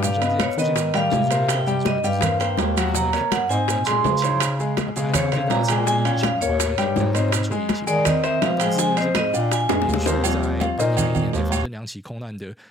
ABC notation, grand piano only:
X:1
M:4/4
L:1/8
Q:1/4=164
K:Eb
V:1 name="Grand piano"
[G,Gg] [=B,=B^d]2 [B,Bd]2 [G,Gg]2 [^A,^Ac]- | [^A,^Ac] [G,Gg]2 [G,Gg] [B,Bc] [B,Bc]2 [_G,_G_g] | [_G,_G_g] [B,B_d]2 [Cce]2 [A,Aa]2 [Ecd]- | [Ec_d] [A,Aa]2 [A,Aa] [Ccd] [C,cd]2 [A,Aa] |
[A,Aa] [_D_df]2 [B,Bd]2 [G,Gg]2 [Cce]- | [Cce] [A,Aa]2 [A,Aa] [Cce] [Cce]2 [A,Aa] | [A,Aa] [Cce]2 [Ddf]2 [A,Aa]2 [B,Bc] | z2 [Ff] [EBce]3 z2 |]
V:2 name="Grand piano" clef=bass
z8 | z8 | z8 | z8 |
z8 | z8 | z8 | [F,G,C]3 z4 z |]